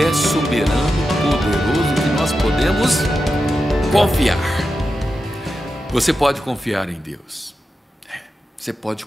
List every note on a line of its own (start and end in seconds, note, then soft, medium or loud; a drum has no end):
0.00 0.19 D2 medium
0.00 0.65 D3 medium
0.00 0.66 D3 medium
0.00 0.22 D3 medium
0.00 0.67 A3 medium
0.00 0.24 A3 medium
0.00 0.67 D4 medium
0.00 0.69 D4 loud
0.00 0.19 D4 medium
0.00 0.68 F#4 medium
0.00 0.19 F#4 medium
0.00 0.19 A4 medium
0.00 0.41 D5 medium
0.00 0.19 D5 medium
0.00 ride medium
0.05 0.24 D4 medium
0.05 0.25 F#4 medium
0.14 snare soft
0.23 0.41 D2 medium
0.23 0.34 D3 medium
0.23 0.35 A3 medium
0.23 0.41 D4 medium
0.23 0.35 D4 medium
0.23 0.41 F#4 medium
0.23 0.35 F#4 medium
0.23 0.41 D5 loud
0.23 snare loud
0.23 ride loud
0.23 cowbell medium
0.36 0.45 A3 medium
0.36 0.47 D4 medium
0.36 0.46 F#4 medium
0.45 0.63 D2 medium
0.45 0.56 D3 medium
0.45 0.57 A3 medium
0.45 0.63 D4 loud
0.45 0.56 D4 medium
0.45 0.63 F#4 loud
0.45 0.55 F#4 medium
0.45 0.63 A4 loud
0.45 0.63 D5 loud
0.45 ride medium
0.45 cowbell medium
0.56 0.67 A3 medium
0.56 0.67 D4 medium
0.56 0.67 F#4 medium
0.66 1.01 D2 loud
0.66 0.87 D3 loud
0.66 0.88 A3 medium
0.66 0.84 D4 loud
0.66 0.89 D4 loud
0.66 0.84 F#4 loud
0.66 0.89 F#4 loud
0.66 0.84 A4 loud
0.66 0.85 D5 loud
0.66 kick loud
0.66 cowbell medium
0.66 crash loud
0.86 1.09 D3 medium
0.86 1.10 A3 medium
0.86 1.05 D4 medium
0.86 1.10 D4 medium
0.86 1.11 F#4 medium
0.86 1.06 A4 medium
0.86 kick medium
0.86 ride medium
1.09 1.27 D2 medium
1.09 1.30 D3 medium
1.09 1.32 A3 medium
1.09 1.27 D4 medium
1.09 1.32 D4 medium
1.09 1.27 F#4 medium
1.09 1.33 F#4 medium
1.09 1.27 A4 medium
1.09 1.28 C5 medium
1.09 1.43 D5 medium
1.09 snare loud
1.09 ride loud
1.09 cowbell medium
1.22 snare soft
1.31 1.49 D2 medium
1.31 1.42 D3 medium
1.31 1.43 A3 medium
1.31 1.49 D4 medium
1.31 1.43 D4 medium
1.31 1.49 F#4 medium
1.31 1.41 F#4 medium
1.31 1.49 A4 medium
1.31 1.49 D5 medium
1.31 kick medium
1.31 ride medium
1.31 cowbell medium
1.41 1.76 D4 medium
1.41 1.75 F#4 medium
1.41 1.84 F#5 loud
1.41 kick medium
1.45 1.75 A3 medium
1.52 1.71 D2 loud
1.52 2.37 D3 medium
1.52 2.39 A3 medium
1.52 1.70 D4 medium
1.52 2.39 D4 medium
1.52 1.71 F#4 medium
1.52 2.40 F#4 medium
1.52 1.71 A4 medium
1.52 1.71 D5 medium
1.52 kick loud
1.52 ride loud
1.52 cowbell medium
1.74 1.92 D2 medium
1.74 1.95 D3 medium
1.74 1.96 A3 medium
1.74 1.92 D4 medium
1.74 1.97 D4 medium
1.74 1.93 F#4 medium
1.74 1.93 A4 medium
1.74 1.93 D5 medium
1.74 ride medium
1.79 1.97 F#4 medium
1.85 2.16 F#5 loud
1.96 2.14 D2 medium
1.96 2.07 D3 medium
1.96 2.08 A3 medium
1.96 2.14 D4 loud
1.96 2.08 D4 medium
1.96 2.14 F#4 medium
1.96 2.06 F#4 medium
1.96 2.14 A4 loud
1.96 2.14 D5 loud
1.96 snare loud
1.96 ride loud
1.96 cowbell medium
2.07 2.18 A3 medium
2.07 2.19 D4 medium
2.07 2.18 F#4 medium
2.17 2.36 D2 medium
2.17 2.29 D3 medium
2.17 2.30 A3 medium
2.17 2.36 D4 loud
2.17 2.30 D4 medium
2.17 2.36 F#4 medium
2.17 2.28 F#4 medium
2.17 2.36 A4 medium
2.17 2.37 B4 loud
2.17 2.40 E5 medium
2.17 ride medium
2.17 cowbell medium
2.29 2.39 A3 soft
2.29 2.40 D4 medium
2.29 2.40 F#4 medium
2.40 2.75 D2 medium
2.40 2.60 D3 medium
2.40 2.61 A3 medium
2.40 2.57 D4 loud
2.40 2.62 D4 medium
2.40 2.58 F#4 medium
2.40 2.63 F#4 medium
2.40 2.58 A4 loud
2.40 2.58 D5 loud
2.40 3.23 F#5 loud
2.40 kick loud
2.40 ride loud
2.40 cowbell loud
2.61 2.82 D3 medium
2.61 2.83 A3 medium
2.61 2.79 D4 medium
2.61 2.83 D4 medium
2.61 2.79 F#4 medium
2.61 2.84 F#4 medium
2.61 2.80 A4 medium
2.61 2.80 D5 medium
2.61 kick medium
2.61 ride medium
2.83 3.01 D2 medium
2.83 3.03 D3 medium
2.83 3.04 A3 medium
2.83 3.01 D4 medium
2.83 3.05 D4 medium
2.83 3.01 F#4 medium
2.83 3.06 F#4 medium
2.83 3.01 A4 medium
2.83 3.01 D5 medium
2.83 snare loud
2.83 ride loud
2.83 cowbell medium
3.04 3.22 D2 medium
3.04 3.16 D3 medium
3.04 3.16 A3 medium
3.04 3.22 D4 medium
3.04 3.15 D4 medium
3.04 3.23 F#4 medium
3.04 3.13 F#4 medium
3.04 3.23 A4 medium
3.04 3.69 B4 medium
3.04 3.23 D5 medium
3.04 kick medium
3.04 ride medium
3.04 cowbell medium
3.14 3.49 A3 medium
3.14 3.49 D4 medium
3.14 3.48 F#4 medium
3.14 kick medium
3.26 3.44 D2 loud
3.26 4.12 D3 medium
3.26 4.13 A3 medium
3.26 3.44 D4 medium
3.26 4.13 D4 medium
3.26 3.44 F#4 medium
3.26 4.14 F#4 medium
3.26 3.44 A4 medium
3.26 3.44 D5 loud
3.26 kick loud
3.26 ride loud
3.26 cowbell loud
3.48 3.67 D2 medium
3.48 3.70 D3 medium
3.48 3.71 A3 medium
3.48 3.66 D4 medium
3.48 3.71 D4 medium
3.48 3.66 F#4 medium
3.48 3.66 A4 medium
3.48 3.66 D5 loud
3.48 ride medium
3.52 3.72 F#4 medium
3.69 3.88 D2 medium
3.69 3.82 D3 loud
3.69 3.82 A3 loud
3.69 3.87 D4 loud
3.69 3.81 D4 loud
3.69 3.87 F#4 loud
3.69 3.80 F#4 medium
3.69 3.88 A4 loud
3.69 4.04 A4 loud
3.69 3.88 D5 loud
3.69 kick medium
3.69 cowbell medium
3.81 3.92 A3 medium
3.81 3.93 D4 medium
3.81 3.92 F#4 medium
3.81 snare medium
3.91 4.10 B1 medium
3.91 4.03 D3 medium
3.91 4.04 A3 medium
3.91 4.09 D4 loud
3.91 4.03 D4 medium
3.91 4.09 F#4 loud
3.91 4.01 F#4 medium
3.91 4.10 A4 loud
3.91 4.10 D5 loud
3.91 mid tom loud
3.91 cowbell medium
4.02 4.13 A3 medium
4.02 4.14 D4 medium
4.02 4.14 F#4 medium
4.02 floor tom medium
4.12 4.31 C2 medium
4.12 4.55 C3 medium
4.12 4.56 E3 medium
4.12 4.56 G3 medium
4.12 4.57 C4 medium
4.12 4.34 E4 medium
4.12 4.57 G4 medium
4.12 kick loud
4.12 crash medium
4.35 4.54 C2 medium
4.35 4.58 G3 medium
4.35 4.59 C4 medium
4.35 4.59 E4 medium
4.35 open hi-hat soft
4.56 4.75 C2 medium
4.56 4.79 C3 medium
4.56 4.78 E3 medium
4.56 4.79 G3 medium
4.56 4.79 C4 medium
4.56 4.80 G4 medium
4.56 snare medium
4.56 open hi-hat medium
4.60 5.22 E4 loud
4.79 4.97 A2 medium
4.79 5.12 E3 medium
4.79 5.13 G3 medium
4.79 5.13 C4 medium
4.79 5.11 G4 medium
4.79 kick medium
4.79 open hi-hat soft
5.01 5.36 A1 medium
5.01 kick loud
5.01 open hi-hat medium
5.12 5.24 G3 soft
5.12 5.24 C4 soft
5.12 5.23 G4 medium
5.22 5.45 E3 medium
5.22 5.45 G3 medium
5.22 5.46 C4 medium
5.22 5.47 E4 medium
5.22 5.46 G4 medium
5.22 open hi-hat medium
5.45 5.63 C2 medium
5.45 5.67 C3 medium
5.45 5.67 E3 medium
5.45 5.68 G3 medium
5.45 5.68 C4 medium
5.45 5.66 E4 medium
5.45 5.68 G4 medium
5.45 snare medium
5.45 open hi-hat medium
5.67 5.85 C2 medium
5.67 5.79 E3 medium
5.67 5.79 G3 medium
5.67 5.80 C4 medium
5.67 5.91 E4 medium
5.67 open hi-hat soft
5.71 5.78 G4 medium
5.79 5.91 G3 medium
5.79 5.91 C4 medium
5.79 5.90 G4 medium
5.89 6.07 C2 medium
5.89 6.32 C3 medium
5.89 6.33 E3 medium
5.89 6.34 G3 medium
5.89 6.34 C4 medium
5.89 6.10 E4 medium
5.89 6.34 G4 medium
5.89 kick loud
5.89 open hi-hat medium
6.11 6.29 C2 medium
6.11 6.33 G3 medium
6.11 6.34 C4 medium
6.11 6.34 E4 medium
6.11 kick medium
6.11 open hi-hat soft
6.33 6.51 C2 medium
6.33 6.55 C3 medium
6.33 6.54 E3 medium
6.33 6.56 G3 medium
6.33 6.56 C4 medium
6.33 6.98 E4 medium
6.33 6.56 G4 medium
6.33 snare medium
6.33 open hi-hat medium
6.56 6.73 A2 medium
6.56 6.66 E3 medium
6.56 6.67 G3 medium
6.56 6.67 C4 medium
6.56 6.66 G4 medium
6.56 kick medium
6.56 open hi-hat soft
6.67 6.90 G3 soft
6.67 6.89 C4 soft
6.67 6.88 G4 soft
6.78 7.12 A1 medium
6.78 kick loud
6.78 open hi-hat medium
6.89 7.00 G3 soft
6.89 7.01 C4 soft
6.89 7.00 G4 soft
6.99 7.21 E3 soft
6.99 7.21 G3 medium
6.99 7.22 C4 medium
6.99 7.23 E4 medium
6.99 7.22 G4 medium
6.99 open hi-hat soft
7.21 7.39 C2 medium
7.21 7.43 C3 medium
7.21 7.43 E3 medium
7.21 7.44 G3 medium
7.21 7.44 C4 medium
7.21 7.42 E4 medium
7.21 7.45 G4 medium
7.21 high tom medium
7.43 7.61 C2 medium
7.43 7.55 E3 medium
7.43 7.55 G3 medium
7.43 7.56 C4 medium
7.43 7.64 E4 medium
7.43 7.53 G4 medium
7.43 mid tom medium
7.55 7.67 G3 soft
7.55 7.67 C4 soft
7.55 7.66 G4 soft
7.55 floor tom medium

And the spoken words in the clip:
é soberano, poderoso e que nós podemos confiar. Você pode confiar em Deus. É, você pode